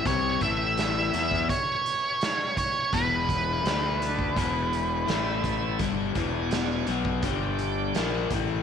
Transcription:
<<
  \new Staff \with { instrumentName = "Lead electric guitar" } { \time 4/4 \key a \major \tempo 4 = 84 cis''8 e''4. cis''4. cis''8 | b'1 | r1 | }
  \new Staff \with { instrumentName = "Tonewheel organ" } { \time 4/4 \key a \major <g' b' e''>1 | <fis' gis' d''>4 <d' a' d''>4 <fis' gis' d''>4 <e' a' e''>4 | <fis' d'' gis''>2 <d' g' d''>4 <gis' d'' fis''>4 | }
  \new Staff \with { instrumentName = "Overdriven electric guitar" } { \clef bass \time 4/4 \key a \major <c g c'>8 <a, e a>4 <e b e'>8 r2 | <e, b, e>4 <d a d'>4 <e, b, e>4 <a, e a>4 | <g, d g>8 <e, b, e>4 <b, fis b>8 <g, d g>4 <ais, f ais>8 <a, e a>8 | }
  \new Staff \with { instrumentName = "Fingered electric bass" } { \clef bass \time 4/4 \key a \major c,8 a,,4 e,8 r2 | e,,4 d,4 e,,4 a,,4 | g,,8 e,,4 b,,8 g,,4 ais,,8 a,,8 | }
  \new DrumStaff \with { instrumentName = "Drums" } \drummode { \time 4/4 <hh bd>8 <hh bd>8 <hh sn>8 hh16 <bd sn>16 <hh bd>8 hh8 <hh sn>8 <hh bd>8 | <hh bd>8 <hh bd>8 <hh sn>8 hh16 bd16 <hh bd>8 hh8 <hh sn>8 <hh bd>8 | <hh bd>8 <hh bd>8 <hh sn>8 hh16 bd16 <hh bd>8 hh8 <hh sn>8 <hh bd>8 | }
>>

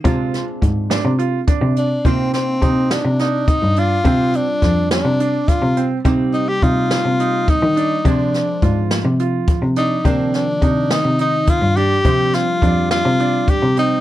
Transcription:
<<
  \new Staff \with { instrumentName = "Tenor saxophone" } { \time 7/8 \key c \minor \tempo 4 = 105 r2. d'8 | c'8 c'4 d'8 d'8 ees'8 f'8~ | f'8 d'4 d'4 f'8. r16 | r8 ees'16 g'16 f'4. ees'4 |
d'4. r4. ees'8 | d'8 d'4 ees'8 ees'8 f'8 g'8~ | g'8 f'4 f'4 g'8 ees'8 | }
  \new Staff \with { instrumentName = "Grand piano" } { \time 7/8 \key c \minor f'4 r8 d'8 f'8 d'4 | c'4 ees'4 ees'4 d'8 | c'4 d'4 d'4 c'8 | c'4 ees'4 ees'4 d'8 |
d'4 f'4 f'4 d'8 | c'4 ees'4 ees'4 d'8 | c'4 d'4 d'4 c'8 | }
  \new Staff \with { instrumentName = "Hollow-body jazz guitar" } { \time 7/8 \key c \minor <aes c' d' f'>2.~ <aes c' d' f'>8 | <bes d' ees' f'>2.~ <bes d' ees' f'>8 | <g c' d' f'>2.~ <g c' d' f'>8 | <g bes c' ees'>2.~ <g bes c' ees'>8 |
<f aes c' d'>2.~ <f aes c' d'>8 | <ees f bes d'>2.~ <ees f bes d'>8 | <f g c' d'>2.~ <f g c' d'>8 | }
  \new Staff \with { instrumentName = "Cello" } { \clef bass \time 7/8 \key c \minor c8 r8 aes,8. c8 r8 c8 r16 | c4 c8 r16 c4 g,8 r16 | c8 r8 f,8. c8 r8 c8 r16 | c4 c8 r16 c4 ees8 r16 |
c8 r8 aes,8. c8 r8 c8 r16 | c4 c8 r16 c4 g,8 r16 | c8 r8 f,8. c8 r8 c8 r16 | }
  \new DrumStaff \with { instrumentName = "Drums" } \drummode { \time 7/8 <hh bd>8 <hh sn>8 <hh bd>8 <hh sn>8 hh8 <hh bd>8 hh8 | <hh bd>8 <hh sn>8 <hh bd>8 <hh sn>8 <hh sn>8 <hh bd>8 hh8 | <hh bd>8 hh8 <hh bd sn>8 <hh sn>8 hh8 <hh bd>8 hh8 | <hh bd>8 hh8 <hh bd>8 <hh sn>8 hh8 <hh bd>8 hh8 |
<hh bd>8 <hh sn>8 <hh bd>8 <hh sn>8 hh8 <hh bd>8 hh8 | <hh bd>8 <hh sn>8 <hh bd>8 <hh sn>8 hh8 <hh bd>8 hh8 | <hh bd>8 <hh sn>8 <hh bd>8 <hh sn>8 hh8 <hh bd>8 hh8 | }
>>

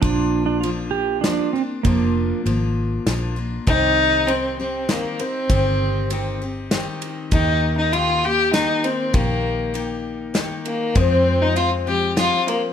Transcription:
<<
  \new Staff \with { instrumentName = "Fiddle" } { \time 3/4 \key c \minor \tempo 4 = 99 r2. | r2. | ees'4 c'8 c'8 bes8 c'8~ | c'4. r4. |
ees'8. ees'16 f'8 g'8 ees'8 c'8 | bes4 r4. bes8 | c'8. ees'16 f'8 g'8 f'8 bes8 | }
  \new Staff \with { instrumentName = "Pedal steel guitar" } { \time 3/4 \key c \minor d'8. d'16 f'8 g'8 d'8 c'8 | bes4 r2 | r2. | r2. |
r2. | r2. | r2. | }
  \new Staff \with { instrumentName = "Steel-string acoustic guitar" } { \time 3/4 \key c \minor <bes, f bes d' f'>4 <f bes d' f'>4 <f bes d' f'>8 <bes d' f'>8 | <bes, f bes d' f'>4 <f bes d' f'>4 <f bes d' f'>8 <bes d' f'>8 | <c ees c' ees' g'>4 <ees c' ees' g'>8 <c' ees' g'>8 <ees c' ees' g'>8 <c' ees' g'>8 | <c ees c' ees' g'>4 <ees c' ees' g'>8 <c' ees' g'>8 <ees c' ees' g'>4 |
<ees bes ees' g'>4 <ees bes ees' g'>8 <bes ees' g'>8 <ees bes ees' g'>4 | <ees bes ees' g'>4 <ees bes ees' g'>4 <ees bes ees' g'>4 | <f, c f aes c' f'>4 <f aes c' f'>8 <f aes c' f'>8 <f aes c' f'>4 | }
  \new Staff \with { instrumentName = "Fingered electric bass" } { \clef bass \time 3/4 \key c \minor bes,,2. | f,,4 aes,,4 bes,,4 | c,2. | g,,2. |
ees,2. | bes,,2. | f,2. | }
  \new DrumStaff \with { instrumentName = "Drums" } \drummode { \time 3/4 <bd cymr>4 cymr4 <cymr sn>4 | <bd cymr>4 cymr4 <cymr sn>4 | <bd cymr>4 cymr4 <cymr sn>8 cymr8 | <bd cymr>4 cymr4 <cymr sn>8 cymr8 |
<bd cymr>4 cymr4 <cymr sn>8 cymr8 | <bd cymr>4 cymr4 <cymr sn>8 cymr8 | <bd cymr>4 cymr4 <cymr sn>8 cymr8 | }
>>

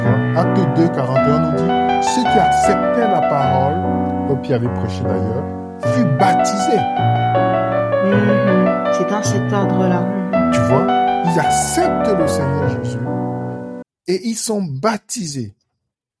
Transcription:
<<
  \new Staff \with { instrumentName = "Grand piano" } { \time 3/4 \key b \minor \tempo 4 = 157 d''2. | e''4. fis''8 g''8 a''8 | fis''8 fis''8 e''8 d''8 fis''8 e''8 | fis''2.~ |
fis''2~ fis''8 r8 | d''4 fis''8 e''8 fis''8 g''8 | fis''8 fis''8 cis''8 e''8 d''8 cis''8 | b'8 cis''8 d''8 e''8 d''4~ |
d''2. | e''8 d''8 e''8 fis''8 g''8 a''8 | fis''8 fis''8 e''8 d''8 cis''8 ais'8 | b'2. | }
  \new Staff \with { instrumentName = "Grand piano" } { \clef bass \time 3/4 \key b \minor b,,4 <fis b d'>2 | e,4 <g b>2 | d,4 <fis b d'>2 | fis,4 <fis b d'>2 |
fis,4 <fis ais cis'>2 | b,,4 <fis b d'>2 | ais,,4 <fis cis' e'>2 | b,,4 <fis b d'>2 |
b,,4 <fis b d'>2 | e,4 <g b>2 | d,4 <fis b d'>4 <fis, fis ais e'>4 | b,,4 <fis b d'>2 | }
>>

